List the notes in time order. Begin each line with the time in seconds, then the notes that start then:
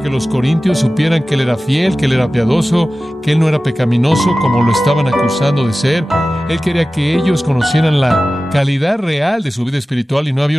Already playing: D2 G3 E5
0.16 A3
0.44 G4
0.69 A3 D5
1.00 A4
1.28 G4
1.56 A4
1.86 D2
2.15 F#3
2.44 A3
2.72 A4
3.01 F#4
3.28 A4
3.57 F#4
3.85 A4
4.10 G1 G2 B5
4.20 C6
4.28 B5
4.37 C6
4.45 B5
4.53 C6
4.61 B5
4.69 C6
4.74 B4 B5
5.12 B3 G4 D5 B5 D6
6.10 E2 E5 B5 E6
7.14 B3 G4
7.61 F#5 F#6
8.10 F#1 F#2 E5 E6